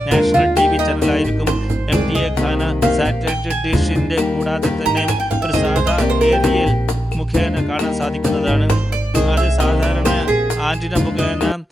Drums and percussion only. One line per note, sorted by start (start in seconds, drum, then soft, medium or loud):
0.11 high bongo soft
0.11 low bongo medium
0.11 high conga medium
0.11 maracas medium
0.34 high bongo soft
0.34 high conga medium
0.34 maracas soft
0.57 high bongo medium
0.57 high conga soft
0.57 claves medium
0.57 maracas medium
0.79 high bongo soft
0.79 high conga soft
0.79 maracas soft
1.02 high bongo medium
1.02 high conga medium
1.02 maracas medium
1.24 high conga soft
1.24 maracas soft
1.47 high bongo medium
1.47 high conga soft
1.47 low conga medium
1.47 claves medium
1.47 maracas medium
1.70 high bongo soft
1.70 high conga soft
1.70 low conga medium
1.70 maracas soft
1.92 high bongo soft
1.92 low bongo medium
1.92 high conga medium
1.92 claves medium
1.92 maracas medium
2.15 high bongo soft
2.15 high conga medium
2.15 maracas soft
2.37 high bongo medium
2.37 high conga soft
2.37 maracas medium
2.60 high bongo soft
2.60 high conga soft
2.60 maracas soft
2.82 high bongo medium
2.82 high conga medium
2.82 claves medium
2.82 maracas medium
3.05 high conga soft
3.05 maracas soft
3.27 high bongo medium
3.27 high conga soft
3.27 maracas medium
3.50 high bongo soft
3.50 high conga soft
3.50 claves medium
3.50 maracas soft
3.73 high bongo soft
3.73 low bongo medium
3.73 high conga medium
3.73 maracas medium
3.95 high bongo soft
3.95 high conga medium
3.95 maracas soft
4.18 high bongo medium
4.18 high conga soft
4.18 claves medium
4.18 maracas medium
4.40 high bongo soft
4.40 high conga soft
4.40 maracas soft
4.63 high bongo medium
4.63 high conga medium
4.63 maracas medium
4.86 high conga soft
4.86 maracas soft
5.08 high bongo medium
5.08 high conga soft
5.08 low conga medium
5.08 claves medium
5.08 maracas medium
5.31 high bongo soft
5.31 high conga soft
5.31 low conga medium
5.31 maracas soft
5.53 high bongo soft
5.53 low bongo medium
5.53 high conga medium
5.53 claves medium
5.53 maracas medium
5.76 high bongo soft
5.76 high conga medium
5.76 maracas soft
5.98 high bongo medium
5.98 high conga soft
5.98 maracas medium
6.21 high bongo soft
6.21 high conga soft
6.21 maracas soft
6.44 high bongo medium
6.44 high conga medium
6.44 claves medium
6.44 maracas medium
6.67 high conga soft
6.67 maracas soft
6.89 high bongo medium
6.89 high conga soft
6.89 maracas medium
7.12 high bongo soft
7.12 high conga soft
7.12 claves medium
7.12 maracas soft
7.34 high bongo soft
7.34 low bongo medium
7.34 high conga medium
7.34 maracas medium
7.57 high bongo soft
7.57 high conga medium
7.57 maracas soft
7.79 high bongo medium
7.79 high conga soft
7.79 claves medium
7.79 maracas medium
8.02 high bongo soft
8.02 high conga soft
8.02 maracas soft
8.24 high bongo medium
8.24 high conga medium
8.24 maracas medium
8.47 high conga soft
8.47 maracas soft
8.70 high bongo medium
8.70 high conga soft
8.70 low conga medium
8.70 claves medium
8.70 maracas medium
8.92 high bongo soft
8.92 high conga soft
8.92 maracas soft
9.15 high bongo soft
9.15 low bongo medium
9.15 high conga medium
9.15 claves medium
9.15 maracas medium
9.37 high bongo soft
9.37 maracas soft
9.60 high bongo medium
9.60 high conga soft
9.60 maracas medium
9.82 high bongo soft
9.82 high conga soft
9.82 maracas soft
10.05 high bongo medium
10.05 high conga medium
10.05 claves medium
10.05 maracas medium
10.28 high conga soft
10.28 maracas soft
10.50 high bongo medium
10.50 high conga soft
10.50 maracas medium
10.73 high bongo soft
10.73 high conga soft
10.73 claves medium
10.73 maracas soft
10.95 high bongo soft
10.95 low bongo medium
10.95 high conga medium
10.95 maracas medium
11.18 high bongo soft
11.18 high conga medium
11.18 maracas soft
11.41 high bongo medium
11.41 high conga soft
11.41 claves medium
11.41 maracas medium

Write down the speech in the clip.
നാഷണൽ ടി വി ചാനലായിരിക്കും എം ടി എ ഖാന. സാറ്റലൈറ്റ് ഡിഷിന്റെ കൂടാതെ തന്നെ ഒരു സാധാ ഏരിയൽ മുഖേന കാണാൻ സാധിക്കുന്നതാണ്. അത് സാധാരണ ആന്റിന മുഖേന